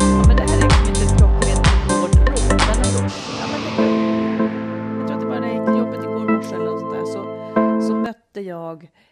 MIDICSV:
0, 0, Header, 1, 7, 480
1, 0, Start_track
1, 0, Key_signature, 0, "minor"
1, 0, Tempo, 472441
1, 1203, Time_signature, 4, 2, 24, 8
1, 8191, End_track
2, 0, Start_track
2, 0, Title_t, "Ambient pad"
2, 0, Program_c, 0, 92
2, 0, Note_on_c, 0, 67, 91
2, 0, Note_on_c, 0, 74, 74
2, 0, Note_on_c, 0, 81, 90
2, 0, Note_on_c, 0, 84, 72
2, 3123, Note_off_c, 0, 84, 0
2, 3123, Note_on_c, 0, 69, 82
2, 3694, Note_on_c, 0, 76, 71
2, 4179, Note_on_c, 0, 84, 73
2, 4194, Note_off_c, 0, 81, 0
2, 4358, Note_off_c, 0, 74, 0
2, 4733, Note_off_c, 0, 67, 0
2, 8191, Note_off_c, 0, 69, 0
2, 8191, Note_off_c, 0, 76, 0
2, 8191, Note_off_c, 0, 84, 0
2, 8191, End_track
3, 0, Start_track
3, 0, Title_t, "Synth stab"
3, 0, Program_c, 1, 62
3, 3, Note_on_c, 1, 55, 109
3, 3, Note_on_c, 1, 62, 100
3, 3, Note_on_c, 1, 72, 116
3, 590, Note_off_c, 1, 55, 0
3, 590, Note_off_c, 1, 62, 0
3, 590, Note_off_c, 1, 72, 0
3, 623, Note_on_c, 1, 55, 81
3, 623, Note_on_c, 1, 62, 76
3, 623, Note_on_c, 1, 72, 92
3, 690, Note_off_c, 1, 55, 0
3, 690, Note_off_c, 1, 62, 0
3, 690, Note_off_c, 1, 72, 0
3, 1923, Note_on_c, 1, 55, 80
3, 1923, Note_on_c, 1, 62, 72
3, 1923, Note_on_c, 1, 72, 89
3, 2071, Note_off_c, 1, 55, 0
3, 2071, Note_off_c, 1, 62, 0
3, 2071, Note_off_c, 1, 72, 0
3, 2543, Note_on_c, 1, 55, 86
3, 2543, Note_on_c, 1, 62, 77
3, 2543, Note_on_c, 1, 76, 95
3, 2610, Note_off_c, 1, 55, 0
3, 2610, Note_off_c, 1, 62, 0
3, 2610, Note_off_c, 1, 76, 0
3, 3843, Note_on_c, 1, 57, 102
3, 3843, Note_on_c, 1, 64, 91
3, 3843, Note_on_c, 1, 72, 112
3, 4430, Note_off_c, 1, 57, 0
3, 4430, Note_off_c, 1, 64, 0
3, 4430, Note_off_c, 1, 72, 0
3, 4463, Note_on_c, 1, 57, 80
3, 4463, Note_on_c, 1, 64, 76
3, 4463, Note_on_c, 1, 72, 92
3, 4530, Note_off_c, 1, 57, 0
3, 4530, Note_off_c, 1, 64, 0
3, 4530, Note_off_c, 1, 72, 0
3, 5763, Note_on_c, 1, 57, 75
3, 5763, Note_on_c, 1, 64, 67
3, 5763, Note_on_c, 1, 72, 78
3, 5911, Note_off_c, 1, 57, 0
3, 5911, Note_off_c, 1, 64, 0
3, 5911, Note_off_c, 1, 72, 0
3, 6383, Note_on_c, 1, 57, 82
3, 6383, Note_on_c, 1, 64, 72
3, 6383, Note_on_c, 1, 76, 95
3, 6450, Note_off_c, 1, 57, 0
3, 6450, Note_off_c, 1, 64, 0
3, 6450, Note_off_c, 1, 76, 0
3, 7683, Note_on_c, 1, 57, 103
3, 7683, Note_on_c, 1, 64, 91
3, 7683, Note_on_c, 1, 72, 108
3, 8191, Note_off_c, 1, 57, 0
3, 8191, Note_off_c, 1, 64, 0
3, 8191, Note_off_c, 1, 72, 0
3, 8191, End_track
4, 0, Start_track
4, 0, Title_t, "Analog synth pad"
4, 0, Program_c, 2, 89
4, 0, Note_on_c, 2, 55, 83
4, 0, Note_on_c, 2, 62, 75
4, 0, Note_on_c, 2, 72, 93
4, 3082, Note_off_c, 2, 55, 0
4, 3083, Note_off_c, 2, 62, 0
4, 3083, Note_off_c, 2, 72, 0
4, 3123, Note_on_c, 2, 57, 80
4, 3123, Note_on_c, 2, 64, 73
4, 3123, Note_on_c, 2, 72, 90
4, 8191, Note_off_c, 2, 57, 0
4, 8191, Note_off_c, 2, 64, 0
4, 8191, Note_off_c, 2, 72, 0
4, 8191, End_track
5, 0, Start_track
5, 0, Title_t, "Detuned saw bass"
5, 0, Program_c, 3, 39
5, 3, Note_on_c, 3, 36, 98
5, 467, Note_off_c, 3, 36, 0
5, 483, Note_on_c, 3, 31, 96
5, 707, Note_off_c, 3, 31, 0
5, 723, Note_on_c, 3, 29, 94
5, 1081, Note_off_c, 3, 29, 0
5, 1103, Note_on_c, 3, 31, 94
5, 1427, Note_off_c, 3, 31, 0
5, 1443, Note_on_c, 3, 31, 94
5, 1667, Note_off_c, 3, 31, 0
5, 1683, Note_on_c, 3, 36, 95
5, 1907, Note_off_c, 3, 36, 0
5, 2163, Note_on_c, 3, 31, 102
5, 2281, Note_off_c, 3, 31, 0
5, 2303, Note_on_c, 3, 31, 99
5, 2627, Note_off_c, 3, 31, 0
5, 2643, Note_on_c, 3, 31, 102
5, 2867, Note_off_c, 3, 31, 0
5, 2882, Note_on_c, 3, 43, 101
5, 3107, Note_off_c, 3, 43, 0
5, 8191, End_track
6, 0, Start_track
6, 0, Title_t, "Downlifter"
6, 0, Program_c, 4, 103
6, 3123, Note_on_c, 4, 60, 64
6, 6963, Note_off_c, 4, 60, 0
6, 8191, End_track
7, 0, Start_track
7, 0, Title_t, "Drums"
7, 3, Note_on_c, 9, 46, 102
7, 105, Note_off_c, 9, 46, 0
7, 243, Note_on_c, 9, 36, 114
7, 243, Note_on_c, 9, 42, 66
7, 345, Note_off_c, 9, 36, 0
7, 345, Note_off_c, 9, 42, 0
7, 383, Note_on_c, 9, 37, 87
7, 483, Note_on_c, 9, 46, 101
7, 485, Note_off_c, 9, 37, 0
7, 585, Note_off_c, 9, 46, 0
7, 623, Note_on_c, 9, 37, 87
7, 623, Note_on_c, 9, 42, 55
7, 723, Note_off_c, 9, 42, 0
7, 723, Note_on_c, 9, 36, 100
7, 723, Note_on_c, 9, 42, 72
7, 725, Note_off_c, 9, 37, 0
7, 725, Note_on_c, 9, 39, 122
7, 825, Note_off_c, 9, 36, 0
7, 825, Note_off_c, 9, 42, 0
7, 827, Note_off_c, 9, 39, 0
7, 863, Note_on_c, 9, 42, 52
7, 963, Note_on_c, 9, 46, 101
7, 965, Note_off_c, 9, 42, 0
7, 1065, Note_off_c, 9, 46, 0
7, 1104, Note_on_c, 9, 42, 54
7, 1203, Note_off_c, 9, 42, 0
7, 1203, Note_on_c, 9, 36, 118
7, 1203, Note_on_c, 9, 42, 67
7, 1305, Note_off_c, 9, 36, 0
7, 1305, Note_off_c, 9, 42, 0
7, 1443, Note_on_c, 9, 37, 85
7, 1443, Note_on_c, 9, 46, 100
7, 1545, Note_off_c, 9, 37, 0
7, 1545, Note_off_c, 9, 46, 0
7, 1584, Note_on_c, 9, 42, 57
7, 1683, Note_off_c, 9, 42, 0
7, 1683, Note_on_c, 9, 36, 98
7, 1683, Note_on_c, 9, 42, 67
7, 1685, Note_on_c, 9, 39, 124
7, 1785, Note_off_c, 9, 36, 0
7, 1785, Note_off_c, 9, 42, 0
7, 1787, Note_off_c, 9, 39, 0
7, 1923, Note_on_c, 9, 46, 96
7, 2025, Note_off_c, 9, 46, 0
7, 2163, Note_on_c, 9, 36, 109
7, 2163, Note_on_c, 9, 42, 71
7, 2264, Note_off_c, 9, 42, 0
7, 2265, Note_off_c, 9, 36, 0
7, 2303, Note_on_c, 9, 37, 82
7, 2403, Note_on_c, 9, 46, 102
7, 2405, Note_off_c, 9, 37, 0
7, 2505, Note_off_c, 9, 46, 0
7, 2543, Note_on_c, 9, 37, 85
7, 2543, Note_on_c, 9, 42, 58
7, 2643, Note_off_c, 9, 42, 0
7, 2643, Note_on_c, 9, 42, 73
7, 2645, Note_off_c, 9, 37, 0
7, 2645, Note_on_c, 9, 39, 126
7, 2745, Note_off_c, 9, 42, 0
7, 2747, Note_off_c, 9, 39, 0
7, 2784, Note_on_c, 9, 42, 56
7, 2883, Note_on_c, 9, 46, 100
7, 2885, Note_off_c, 9, 42, 0
7, 2985, Note_off_c, 9, 46, 0
7, 3024, Note_on_c, 9, 42, 55
7, 3125, Note_off_c, 9, 42, 0
7, 8191, End_track
0, 0, End_of_file